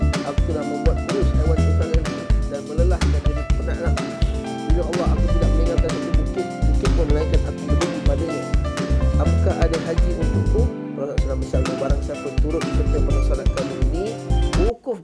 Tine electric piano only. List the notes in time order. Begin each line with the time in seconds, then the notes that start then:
Already playing: A3 C4 D4 F4 A4
0.38 A3 C4 D4 F4 C5
0.50 A3 C4 D4 F4 A4
1.58 G#3 B3 E4 G#4 B4
1.81 G#3 B3 E4 G#4 B4
2.30 G#3 B3 E4 G#4 D5
3.50 A3 C4 E4 G4 A4
4.22 A3 C4 E4 G4 A4
4.34 A3 C4 E4 G4 A4
5.42 C4 D4 F4 G4 C5
5.66 C4 D4 F4 G4 A4
6.14 C4 D4 F4 G4 C5
7.10 C4 D4 F4 A4 C5
8.06 C4 D4 F4 A4 C5
8.18 C4 D4 F4 A4 B4
9.26 G#3 B3 E4 G#4 B4
9.50 G#3 B3 E4 G#4 B4
9.98 G#3 B3 E4 G#4 D5
10.22 A3 B3 D4 G4 A4
11.18 C4 E4 G4 A4
11.54 C4 E4 G4 B4
11.78 C4 E4 G4 A4
12.14 C4 E4 G4 B4
12.50 C4 E4 G4 A4
12.73 C4 E4 G4 A4
13.10 D4 F4 G4 C5
13.46 D4 F4 G4 C5
13.70 D4 F4 G4 C5
14.06 D4 F4 G4 C5
14.42 D4 F4 G4 C5
14.66 D4 F4 G4 B4